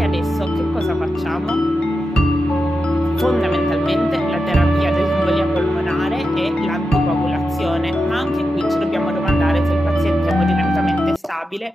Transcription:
0.00 2.13 E2 medium
0.00 11.16 D3 medium
0.00 11.16 F#3 medium
0.00 2.14 G3 soft
0.00 2.14 A3 medium
0.00 0.19 D4 medium
0.00 0.81 A4 medium
0.13 frame drum soft
0.47 0.67 E4 medium
0.80 1.01 F#4 medium
0.80 frame drum soft
1.15 1.35 D4 medium
1.48 1.69 E4 medium
1.48 frame drum soft
1.82 2.03 A3 medium
2.16 4.50 E2 medium
2.16 9.25 A3 medium
2.16 2.56 D4 medium
2.16 frame drum medium
2.50 3.14 C#5 medium
2.50 3.52 A5 medium
2.50 frame drum soft
2.84 3.04 E4 medium
3.17 3.38 F#4 medium
3.17 3.88 D5 medium
3.17 frame drum soft
3.52 3.72 D4 medium
3.86 4.06 E4 medium
3.86 4.88 D5 soft
3.86 4.22 E5 medium
3.86 frame drum soft
4.20 4.40 A3 medium
4.20 5.58 D5 loud
4.54 6.87 E2 medium
4.54 4.94 D4 medium
4.54 frame drum medium
5.22 5.42 E4 medium
5.22 frame drum soft
5.56 5.76 F#4 medium
5.56 6.27 A4 medium
5.56 frame drum soft
5.90 6.10 D4 medium
5.90 frame drum soft
6.24 6.44 E4 medium
6.24 6.76 B4 medium
6.24 frame drum soft
6.57 6.77 A3 medium
6.57 frame drum soft
6.91 9.24 E2 medium
6.91 11.16 E3 medium
6.91 7.31 D4 medium
6.91 7.94 F#5 medium
6.91 frame drum medium
7.16 8.13 A5 soft
7.26 7.95 C#5 medium
7.26 frame drum soft
7.59 7.79 E4 medium
7.93 8.13 F#4 medium
7.93 8.61 D5 medium
7.93 8.96 E5 soft
7.93 frame drum soft
8.27 8.47 D4 medium
8.61 8.81 E4 medium
8.61 9.63 A4 medium
8.61 8.97 E5 medium
8.61 frame drum soft
8.94 9.14 A3 medium
8.94 10.32 D5 medium
9.28 11.16 E2 medium
9.28 11.16 B3 medium
9.28 9.68 D4 medium
9.28 frame drum medium
9.62 frame drum soft
9.96 10.16 E4 medium
10.29 10.49 F#3 medium
10.29 11.00 G5 medium
10.29 frame drum soft
10.63 10.83 D4 medium
10.98 11.16 E4 medium
10.98 11.16 E5 medium
10.98 frame drum soft

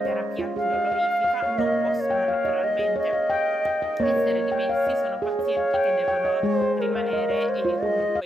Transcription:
0.00 1.56 G#3 medium
0.00 0.18 C5 medium
0.00 0.39 D#5 medium
0.05 0.39 C#5 medium
0.39 0.73 F4 medium
0.56 1.08 G#4 medium
0.56 1.60 F5 loud
0.74 1.25 D#5 medium
0.92 1.23 F5 medium
1.24 1.59 F5 medium
1.42 1.58 C#5 medium
1.58 1.94 A#3 medium
1.58 2.11 C#5 medium
1.58 1.96 D#5 medium
1.96 2.01 D#5 medium
2.00 2.65 C#5 medium
2.10 2.12 G5 medium
2.28 2.80 F5 medium
2.45 2.80 D#5 medium
2.64 2.98 D#5 medium
2.79 3.15 G#4 medium
2.96 3.49 C#5 medium
2.96 4.04 D#5 loud
3.13 3.66 F5 medium
3.30 3.64 G5 medium
3.65 4.01 G5 medium
3.82 4.35 D#5 medium
4.00 4.35 A#3 medium
4.00 4.53 C#5 medium
4.00 4.72 C#5 loud
4.17 4.70 A#4 medium
4.52 4.54 G5 medium
4.69 5.22 F5 medium
4.74 5.12 C#5 loud
4.87 5.22 D#5 medium
5.22 5.57 G#4 medium
5.39 5.91 C#5 medium
5.44 6.47 C#5 medium
5.57 6.09 F5 medium
5.74 6.07 G5 medium
6.08 6.43 G5 medium
6.25 6.60 D#5 medium
6.43 8.21 G#3 medium
6.43 6.60 G#4 medium
6.43 6.82 C5 medium
6.61 7.13 G#4 medium
6.81 7.51 A#4 medium
6.95 6.97 F5 medium
7.13 7.65 D#5 medium
7.30 7.65 C#5 medium
7.49 7.84 C5 medium
7.65 7.99 F4 medium
7.83 8.21 G#4 medium
7.83 8.21 D#5 medium
8.00 8.21 D#5 medium
8.15 8.21 F5 medium

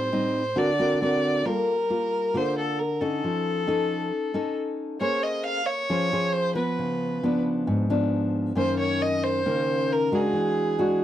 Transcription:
0.00 0.54 A2 medium
0.00 0.60 C5 medium
0.12 0.42 G3 medium
0.12 0.42 C4 soft
0.12 0.42 D#4 medium
0.56 1.43 D3 medium
0.56 0.69 C4 medium
0.56 0.69 F#4 medium
0.56 0.70 A#4 medium
0.56 1.02 D5 medium
0.79 0.98 C4 medium
0.79 0.98 F#4 medium
0.79 0.98 A#4 medium
1.02 1.42 C4 soft
1.02 1.42 F#4 soft
1.02 1.43 A#4 medium
1.02 1.48 D5 medium
1.46 2.32 G3 medium
1.46 1.74 A#3 soft
1.46 1.74 F4 soft
1.46 1.74 A4 soft
1.46 2.39 A#4 medium
1.90 2.31 A#3 medium
1.90 2.31 F4 soft
2.34 3.21 D3 medium
2.34 2.78 A#3 medium
2.34 2.79 F4 medium
2.34 2.79 A4 medium
2.34 2.58 C5 medium
2.58 2.81 A4 medium
2.79 3.03 A#4 medium
3.01 3.64 C#4 medium
3.01 3.64 D#4 medium
3.01 4.57 A4 medium
3.01 3.64 A4 medium
3.24 4.10 F3 medium
3.67 4.30 C#4 medium
3.67 4.31 D#4 medium
3.67 4.31 A4 medium
4.34 4.97 C#4 medium
4.34 4.97 D#4 medium
4.34 4.98 A4 medium
5.01 5.87 A#3 medium
5.01 5.60 C#4 soft
5.01 5.61 G#4 soft
5.01 5.61 C5 medium
5.01 5.25 C#5 medium
5.23 5.45 D#5 medium
5.45 5.68 F5 medium
5.67 6.35 C#5 medium
5.90 6.54 F3 medium
5.90 6.08 C#4 soft
5.90 6.09 G#4 medium
5.90 6.09 C5 medium
6.12 6.53 C#4 medium
6.12 6.53 G#4 soft
6.12 6.53 C5 medium
6.33 6.55 C5 medium
6.55 7.19 F3 medium
6.55 7.19 B3 medium
6.55 7.41 B4 medium
6.79 7.65 C#3 medium
7.23 7.86 F3 medium
7.23 7.87 B3 medium
7.23 7.87 D4 medium
7.67 8.54 G#2 medium
7.90 8.53 F3 medium
7.90 8.53 B3 medium
7.90 8.53 D4 medium
8.55 9.42 F#2 medium
8.55 9.41 D#3 soft
8.55 9.41 A#3 soft
8.55 9.42 C#4 medium
8.55 8.78 C5 medium
8.79 9.04 C#5 medium
9.02 9.25 D#5 loud
9.24 9.94 C5 medium
9.46 10.32 C#3 medium
9.46 10.08 D#3 medium
9.46 10.09 A#3 soft
9.46 10.09 C#4 soft
9.92 10.17 A#4 medium
10.12 10.75 G#3 soft
10.12 10.75 D4 medium
10.12 10.75 F#4 medium
10.12 11.02 G#4 medium
10.33 11.04 E3 medium
10.78 11.04 G#3 soft
10.78 11.04 D4 soft
10.78 11.04 F#4 medium

